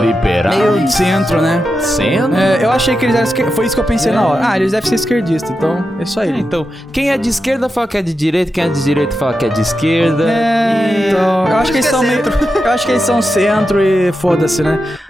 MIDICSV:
0, 0, Header, 1, 2, 480
1, 0, Start_track
1, 0, Key_signature, -2, "minor"
1, 0, Tempo, 702576
1, 1839, Time_signature, 4, 2, 24, 8
1, 2800, Tempo, 745342
1, 5680, Tempo, 711744
1, 9992, End_track
2, 0, Start_track
2, 0, Title_t, "Grand piano"
2, 0, Program_c, 0, 0
2, 0, Note_on_c, 0, 46, 61
2, 48, Note_on_c, 0, 77, 79
2, 163, Note_off_c, 0, 77, 0
2, 166, Note_on_c, 0, 79, 72
2, 261, Note_off_c, 0, 46, 0
2, 281, Note_off_c, 0, 79, 0
2, 295, Note_on_c, 0, 77, 85
2, 391, Note_on_c, 0, 48, 57
2, 405, Note_off_c, 0, 77, 0
2, 409, Note_on_c, 0, 75, 93
2, 521, Note_on_c, 0, 77, 67
2, 522, Note_off_c, 0, 75, 0
2, 565, Note_off_c, 0, 48, 0
2, 635, Note_on_c, 0, 46, 56
2, 638, Note_off_c, 0, 77, 0
2, 650, Note_on_c, 0, 79, 85
2, 762, Note_off_c, 0, 79, 0
2, 769, Note_on_c, 0, 75, 77
2, 808, Note_off_c, 0, 46, 0
2, 880, Note_on_c, 0, 45, 59
2, 882, Note_off_c, 0, 75, 0
2, 893, Note_on_c, 0, 74, 88
2, 1005, Note_off_c, 0, 74, 0
2, 1016, Note_on_c, 0, 72, 75
2, 1127, Note_off_c, 0, 72, 0
2, 1128, Note_on_c, 0, 70, 81
2, 1225, Note_off_c, 0, 45, 0
2, 1243, Note_off_c, 0, 70, 0
2, 1250, Note_on_c, 0, 74, 74
2, 1360, Note_on_c, 0, 48, 57
2, 1364, Note_off_c, 0, 74, 0
2, 1373, Note_on_c, 0, 72, 74
2, 1471, Note_on_c, 0, 50, 56
2, 1473, Note_off_c, 0, 48, 0
2, 1588, Note_off_c, 0, 50, 0
2, 1592, Note_on_c, 0, 48, 55
2, 1605, Note_off_c, 0, 72, 0
2, 1606, Note_on_c, 0, 74, 79
2, 1709, Note_off_c, 0, 48, 0
2, 1716, Note_on_c, 0, 46, 53
2, 1832, Note_off_c, 0, 46, 0
2, 1842, Note_on_c, 0, 46, 57
2, 1843, Note_off_c, 0, 74, 0
2, 1855, Note_on_c, 0, 72, 92
2, 1968, Note_off_c, 0, 72, 0
2, 1980, Note_on_c, 0, 70, 61
2, 2015, Note_off_c, 0, 46, 0
2, 2084, Note_on_c, 0, 48, 52
2, 2090, Note_off_c, 0, 70, 0
2, 2100, Note_on_c, 0, 69, 70
2, 2210, Note_off_c, 0, 69, 0
2, 2217, Note_on_c, 0, 72, 72
2, 2255, Note_off_c, 0, 48, 0
2, 2327, Note_on_c, 0, 50, 51
2, 2328, Note_off_c, 0, 72, 0
2, 2342, Note_on_c, 0, 70, 75
2, 2449, Note_off_c, 0, 70, 0
2, 2464, Note_on_c, 0, 72, 69
2, 2571, Note_off_c, 0, 72, 0
2, 2579, Note_on_c, 0, 74, 70
2, 2670, Note_off_c, 0, 50, 0
2, 2689, Note_off_c, 0, 74, 0
2, 2702, Note_on_c, 0, 77, 74
2, 2803, Note_on_c, 0, 48, 52
2, 2812, Note_off_c, 0, 77, 0
2, 2818, Note_on_c, 0, 75, 72
2, 3142, Note_off_c, 0, 48, 0
2, 3274, Note_on_c, 0, 50, 46
2, 3281, Note_off_c, 0, 75, 0
2, 3289, Note_on_c, 0, 66, 63
2, 3447, Note_off_c, 0, 50, 0
2, 3516, Note_on_c, 0, 57, 44
2, 3590, Note_off_c, 0, 66, 0
2, 3654, Note_on_c, 0, 69, 62
2, 3692, Note_off_c, 0, 57, 0
2, 3761, Note_on_c, 0, 55, 41
2, 3762, Note_on_c, 0, 58, 32
2, 3764, Note_on_c, 0, 62, 33
2, 3768, Note_off_c, 0, 69, 0
2, 3776, Note_on_c, 0, 67, 59
2, 4103, Note_off_c, 0, 55, 0
2, 4153, Note_off_c, 0, 58, 0
2, 4153, Note_off_c, 0, 62, 0
2, 4250, Note_on_c, 0, 50, 40
2, 4585, Note_off_c, 0, 50, 0
2, 4734, Note_on_c, 0, 43, 41
2, 5064, Note_off_c, 0, 43, 0
2, 5210, Note_off_c, 0, 67, 0
2, 5687, Note_on_c, 0, 43, 54
2, 5689, Note_on_c, 0, 58, 39
2, 5702, Note_on_c, 0, 70, 75
2, 5937, Note_off_c, 0, 70, 0
2, 5947, Note_on_c, 0, 72, 72
2, 6075, Note_off_c, 0, 43, 0
2, 6145, Note_off_c, 0, 72, 0
2, 6174, Note_on_c, 0, 46, 49
2, 6188, Note_on_c, 0, 74, 80
2, 6300, Note_off_c, 0, 74, 0
2, 6312, Note_on_c, 0, 75, 77
2, 6422, Note_off_c, 0, 75, 0
2, 6426, Note_on_c, 0, 74, 77
2, 6559, Note_off_c, 0, 46, 0
2, 6625, Note_off_c, 0, 74, 0
2, 6646, Note_on_c, 0, 50, 52
2, 6659, Note_on_c, 0, 74, 79
2, 7033, Note_off_c, 0, 50, 0
2, 7119, Note_on_c, 0, 51, 52
2, 7269, Note_off_c, 0, 74, 0
2, 7380, Note_on_c, 0, 67, 72
2, 7508, Note_off_c, 0, 51, 0
2, 7581, Note_off_c, 0, 67, 0
2, 7589, Note_off_c, 0, 58, 0
2, 7614, Note_on_c, 0, 50, 55
2, 7615, Note_on_c, 0, 57, 37
2, 7627, Note_on_c, 0, 69, 88
2, 7740, Note_off_c, 0, 69, 0
2, 7748, Note_on_c, 0, 70, 72
2, 7861, Note_off_c, 0, 70, 0
2, 7872, Note_on_c, 0, 72, 76
2, 7997, Note_off_c, 0, 50, 0
2, 8101, Note_on_c, 0, 74, 70
2, 8102, Note_off_c, 0, 72, 0
2, 8102, Note_on_c, 0, 62, 54
2, 8151, Note_off_c, 0, 74, 0
2, 8154, Note_on_c, 0, 75, 72
2, 8204, Note_off_c, 0, 75, 0
2, 8205, Note_on_c, 0, 74, 69
2, 8257, Note_off_c, 0, 74, 0
2, 8258, Note_on_c, 0, 75, 74
2, 8310, Note_off_c, 0, 75, 0
2, 8314, Note_on_c, 0, 74, 73
2, 8363, Note_on_c, 0, 75, 75
2, 8365, Note_off_c, 0, 74, 0
2, 8417, Note_off_c, 0, 75, 0
2, 8418, Note_on_c, 0, 74, 75
2, 8471, Note_off_c, 0, 74, 0
2, 8472, Note_on_c, 0, 75, 73
2, 8482, Note_off_c, 0, 62, 0
2, 8520, Note_on_c, 0, 74, 71
2, 8526, Note_off_c, 0, 75, 0
2, 8547, Note_off_c, 0, 57, 0
2, 8564, Note_on_c, 0, 43, 58
2, 8565, Note_on_c, 0, 58, 42
2, 8572, Note_on_c, 0, 75, 74
2, 8577, Note_off_c, 0, 74, 0
2, 8630, Note_off_c, 0, 75, 0
2, 8633, Note_on_c, 0, 74, 75
2, 8683, Note_on_c, 0, 75, 72
2, 8687, Note_off_c, 0, 74, 0
2, 8736, Note_on_c, 0, 74, 76
2, 8739, Note_off_c, 0, 75, 0
2, 8789, Note_on_c, 0, 75, 67
2, 8792, Note_off_c, 0, 74, 0
2, 8845, Note_off_c, 0, 75, 0
2, 8847, Note_on_c, 0, 74, 70
2, 8897, Note_on_c, 0, 75, 71
2, 8901, Note_off_c, 0, 74, 0
2, 8949, Note_off_c, 0, 43, 0
2, 8953, Note_off_c, 0, 75, 0
2, 8953, Note_on_c, 0, 74, 70
2, 9001, Note_on_c, 0, 75, 73
2, 9008, Note_off_c, 0, 74, 0
2, 9049, Note_on_c, 0, 38, 54
2, 9059, Note_off_c, 0, 75, 0
2, 9071, Note_on_c, 0, 74, 82
2, 9431, Note_off_c, 0, 38, 0
2, 9496, Note_off_c, 0, 58, 0
2, 9527, Note_on_c, 0, 57, 38
2, 9528, Note_on_c, 0, 50, 55
2, 9531, Note_off_c, 0, 74, 0
2, 9545, Note_on_c, 0, 65, 83
2, 9773, Note_off_c, 0, 65, 0
2, 9776, Note_on_c, 0, 67, 80
2, 9908, Note_off_c, 0, 50, 0
2, 9974, Note_off_c, 0, 67, 0
2, 9992, Note_off_c, 0, 57, 0
2, 9992, End_track
0, 0, End_of_file